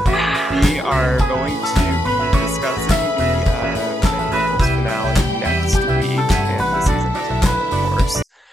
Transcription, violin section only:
0.06 4.56 B4 loud
0.06 4.56 B5 loud
4.60 6.27 G4 loud
4.60 6.27 G5 loud
6.30 6.85 F#4 medium
6.30 6.86 F#5 medium
6.86 7.97 E4 medium
6.86 7.98 E5 loud
8.00 8.22 D4 medium
8.00 8.22 D5 medium

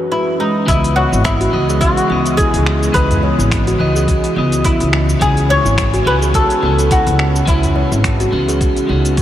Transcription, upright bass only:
0.68 1.02 C#2 medium
1.12 1.45 G#1 medium
1.53 1.87 C#2 medium
2.10 2.44 C#2 medium
2.54 2.87 C#2 loud
2.95 3.29 C#2 loud
3.39 3.72 G#1 medium
3.80 4.14 C#2 medium
4.36 4.70 C#2 medium
4.80 5.13 C#2 loud
5.21 5.55 C#2 loud
5.65 5.98 G#1 medium
6.06 6.40 C#2 loud
6.63 6.97 C#2 medium
7.07 7.40 C#2 loud
7.47 7.82 C#2 loud
7.92 8.25 G#1 medium
8.33 8.67 C#2 medium
8.89 9.21 C#2 medium

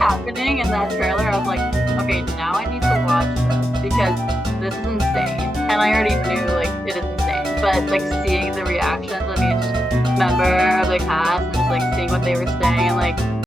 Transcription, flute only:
0.66 0.78 F#5 medium
0.79 0.93 E5 medium
0.91 1.32 D#5 medium
1.33 1.40 G5 medium
1.39 1.46 A5 medium
1.45 1.56 G5 loud
1.57 1.71 F#5 medium
1.73 2.11 D#5 medium
2.81 2.97 F#5 loud
2.96 3.07 E5 medium
3.08 3.34 D5 medium
3.91 4.04 B5 loud
4.06 4.17 A5 medium
4.18 4.43 G5 medium
5.00 5.16 G5 loud
5.14 5.28 F#5 loud
5.26 5.40 E5 medium
5.39 5.54 G5 medium
5.55 6.33 F#5 medium
7.19 7.35 G5 loud
7.33 7.44 F#5 medium
7.44 7.88 E5 medium
7.87 8.12 D5 medium
8.11 8.26 F#5 medium
8.27 8.65 G5 medium
9.37 9.52 F#5 medium
9.51 9.64 E5 medium
9.62 10.04 D#5 medium
10.05 10.29 G5 loud
10.29 10.48 A5 loud
10.46 10.86 F#5 medium
11.56 11.72 A5 loud
11.70 11.83 G5 loud
11.82 12.09 F#5 medium
12.63 12.69 B5 loud
12.78 12.91 A5 loud
12.90 13.17 G5 medium

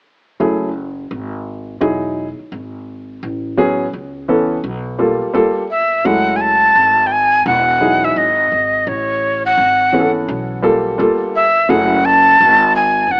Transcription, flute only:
5.71 6.07 E5 medium
6.06 6.38 F#5 medium
6.36 6.43 G#5 medium
6.41 7.08 A5 loud
7.07 7.14 G5 medium
7.12 7.46 G#5 medium
7.47 8.06 F#5 loud
8.04 8.19 E5 medium
8.18 8.90 D#5 medium
8.88 9.45 C#5 medium
9.46 10.12 F#5 medium
11.36 11.71 E5 medium
11.70 12.07 F#5 medium
12.05 12.75 A5 loud
12.76 13.13 G#5 loud
13.11 13.19 F#5 loud

